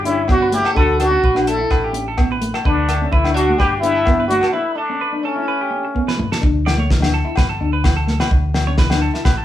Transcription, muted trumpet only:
0.04 0.27 E4 medium
0.29 0.54 F#4 medium
0.52 0.77 G4 loud
0.76 0.99 A4 loud
1.00 1.44 F#4 loud
1.48 1.92 A4 medium
2.66 3.10 D4 medium
3.11 3.36 E4 medium
3.35 3.57 F#4 loud
3.58 3.79 G4 loud
3.80 4.25 E4 loud
4.28 4.53 F#4 loud
4.52 4.77 E4 medium
4.76 5.23 D4 medium
5.23 6.14 C#4 medium

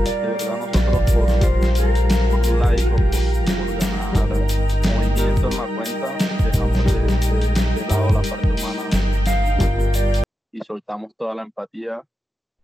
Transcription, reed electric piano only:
0.00 1.08 G3 loud
0.00 1.09 F4 medium
0.00 1.10 A#4 loud
1.08 1.39 G3 medium
1.08 1.39 F4 medium
1.08 1.40 A#4 medium
1.41 2.40 G3 medium
1.41 2.42 F4 medium
1.46 2.43 G4 loud
2.42 4.10 F3 medium
2.42 4.12 F4 medium
2.47 4.13 A#4 medium
4.13 5.13 G3 medium
4.13 5.14 D#4 medium
4.18 5.15 A#4 loud
5.17 5.37 G3 loud
5.17 5.37 D#4 medium
5.17 5.38 A#4 loud
6.53 6.84 G3 medium
6.53 6.85 D#4 medium
6.53 6.85 A#4 medium
6.86 7.86 G3 medium
6.86 7.87 D#4 medium
6.90 7.88 G4 loud
7.89 9.56 G3 medium
7.89 9.58 D#4 medium
7.94 9.59 A#4 medium
9.58 10.24 G3 medium
9.58 10.24 F4 medium
9.63 10.24 A#4 loud

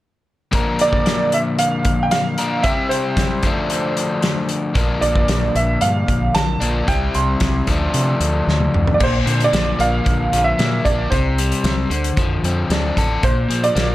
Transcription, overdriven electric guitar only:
0.52 2.36 A#2 medium
0.52 2.37 D3 medium
0.52 2.37 F3 medium
0.52 2.37 A#3 medium
0.52 2.37 D4 medium
0.52 2.37 A#4 medium
2.38 2.65 A#2 medium
2.38 2.62 D3 medium
2.38 2.63 F3 medium
2.38 2.64 A#3 medium
2.38 2.63 D4 medium
2.38 2.63 A#4 medium
2.62 3.41 C3 medium
2.62 3.42 G3 medium
2.62 3.42 C4 medium
2.62 3.43 E4 medium
2.62 3.43 G4 medium
3.43 4.74 D3 medium
3.43 4.75 F3 medium
3.43 4.76 A3 medium
3.43 4.76 D4 medium
4.74 6.59 A#2 medium
4.74 6.60 D3 medium
4.74 6.60 F3 medium
4.74 6.60 A#3 medium
4.74 6.59 D4 medium
6.60 6.88 A#2 medium
6.60 6.87 D3 medium
6.60 6.87 F3 medium
6.60 6.87 A#3 medium
6.60 6.86 D4 medium
6.87 7.65 C3 medium
6.87 7.66 G3 medium
6.87 7.67 C4 medium
6.87 7.67 E4 medium
7.68 8.98 D3 medium
7.68 8.99 F3 medium
7.68 9.00 A3 medium
7.68 9.00 D4 medium
9.00 10.32 A#2 medium
9.26 10.03 D3 medium
9.53 10.32 F3 medium
9.79 10.57 A#3 medium
10.05 11.11 D3 medium
10.33 11.12 F3 medium
10.59 11.12 A#3 medium
10.85 11.12 D4 medium
11.12 11.90 C3 medium
11.39 11.92 G3 medium
11.65 11.91 C4 medium
11.90 13.23 D3 medium
12.18 13.24 F3 medium
12.45 13.24 C4 medium
12.72 13.25 D4 medium
12.98 13.24 A4 medium
13.23 13.94 A#2 medium
13.50 13.94 F3 medium
13.75 13.94 A#3 medium

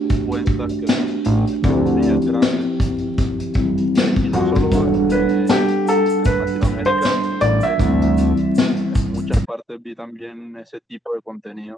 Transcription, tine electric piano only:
0.00 1.60 A3 medium
0.00 1.61 D4 medium
0.00 1.58 F#4 medium
0.00 1.62 G4 medium
1.62 3.51 F3 medium
1.62 3.53 C4 medium
1.67 3.54 E4 medium
1.67 3.55 G4 medium
3.56 4.72 E3 medium
3.56 4.69 G3 medium
3.56 4.72 C4 medium
3.56 4.73 E4 soft
4.70 7.75 G3 medium
4.70 7.76 D4 medium
4.75 7.78 A4 medium
4.75 7.77 F#5 medium
7.77 9.46 E3 medium
7.77 9.46 C4 medium
7.82 9.46 G3 medium
7.82 9.46 E4 medium

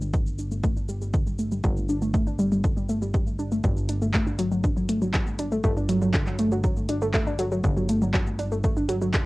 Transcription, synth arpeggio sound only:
0.02 0.08 G3 medium
0.14 0.26 G3 medium
0.39 0.51 D4 medium
0.52 0.57 A3 medium
0.64 0.74 A3 loud
0.77 0.88 D4 medium
0.89 0.95 G3 loud
1.02 1.13 G3 medium
1.14 1.24 D3 medium
1.27 1.38 G3 medium
1.39 1.49 A3 medium
1.52 1.57 G3 medium
1.64 1.76 G3 medium
1.89 2.01 D4 medium
2.02 2.07 A3 medium
2.14 2.24 A3 loud
2.27 2.38 D4 medium
2.39 2.45 G3 loud
2.52 2.63 G3 medium
2.64 2.74 D3 medium
2.77 2.88 G3 medium
2.89 2.99 A3 medium
3.02 3.07 G3 medium
3.14 3.26 G3 medium
3.39 3.51 D4 medium
3.52 3.57 A3 medium
3.64 3.76 F#3 medium
3.89 4.01 D4 medium
4.02 4.08 A3 medium
4.14 4.24 A3 loud
4.27 4.38 D4 medium
4.39 4.45 F#3 loud
4.52 4.63 F#3 medium
4.64 4.74 D3 medium
4.77 4.88 F#3 medium
4.89 4.99 A3 medium
5.02 5.08 F#3 medium
5.14 5.26 F#3 medium
5.39 5.51 D4 medium
5.52 5.58 A3 medium
5.64 5.74 A3 loud
5.77 5.88 D4 medium
5.89 5.95 F#3 loud
6.02 6.13 F#3 medium
6.14 6.24 D3 medium
6.27 6.38 F#3 medium
6.39 6.49 A3 medium
6.52 6.58 F#3 medium
6.64 6.76 F#3 medium
6.89 7.01 D4 medium
7.02 7.08 A3 medium
7.14 7.24 A3 loud
7.27 7.38 D4 medium
7.39 7.45 F#3 loud
7.52 7.63 F#3 medium
7.64 7.74 D3 medium
7.77 7.88 F#3 medium
7.89 7.99 A3 medium
8.02 8.07 F#3 medium
8.14 8.26 F#3 medium
8.39 8.51 D4 medium
8.52 8.57 A3 medium
8.64 8.74 A3 loud
8.77 8.88 D4 medium
8.89 8.95 F#3 loud
9.02 9.13 F#3 medium
9.14 9.24 D3 medium

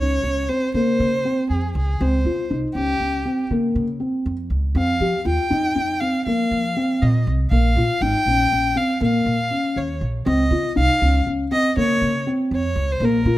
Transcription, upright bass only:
0.00 0.23 C#2 medium
0.23 0.47 C#2 medium
0.74 0.98 C#3 medium
1.00 1.23 C#3 medium
1.50 1.73 F2 medium
1.75 1.98 C#2 medium
2.01 2.24 C#2 loud
2.25 2.37 C#3 medium
2.51 2.62 C2 medium
2.75 2.98 C#2 medium
3.00 3.23 C#2 medium
3.51 3.74 C#3 medium
3.76 3.99 C#3 medium
4.26 4.49 F2 medium
4.50 4.74 C#2 medium
4.75 4.98 F2 medium
5.01 5.12 F3 medium
5.25 5.37 D#2 medium
5.51 5.74 F2 medium
5.76 5.99 F2 medium
6.27 6.49 F3 medium
6.51 6.74 F3 medium
7.02 7.25 A#2 medium
7.27 7.50 C2 medium
7.51 7.74 A#1 loud
7.76 7.88 A#2 medium
8.01 8.13 G#1 medium
8.26 8.49 A#1 medium
8.52 8.75 A#1 medium
9.01 9.24 A#2 medium
9.26 9.49 A#2 medium
9.76 9.99 D#2 medium
10.01 10.24 A#1 medium
10.26 10.49 C#2 loud
10.51 10.63 C#3 medium
10.77 10.88 C2 medium
11.02 11.24 C#2 medium
11.27 11.50 C#2 medium
11.77 12.00 C#3 medium
12.02 12.25 C#3 medium
12.51 12.74 F2 medium
12.76 12.99 C#2 loud
13.00 13.24 A#1 loud
13.25 13.37 A#2 medium

